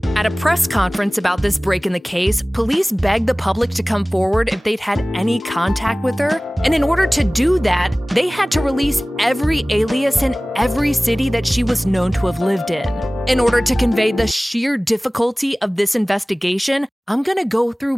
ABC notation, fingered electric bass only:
X:1
M:4/4
L:1/16
Q:"Swing 16ths" 1/4=67
K:F
V:1 name="Fingered electric bass" clef=bass
F,,3 z3 D,,2 z2 C,,2 z E,, E,,2 | F,,3 z3 A,,2 z2 G,,2 z F,, B,,,2 | C,,4 z3 G,,, z2 D,,2 z C,, z A,,, | B,,,6- B,,, z3 G,,,2 A,,,2 z ^C,, |]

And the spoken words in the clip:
At a press conference about this break in the case, police begged the public to come forward if they'd had any contact with her. And in order to do that, they had to release every alias in every city that she was known to have lived in. In order to convey the sheer difficulty of this investigation, I'm going to go through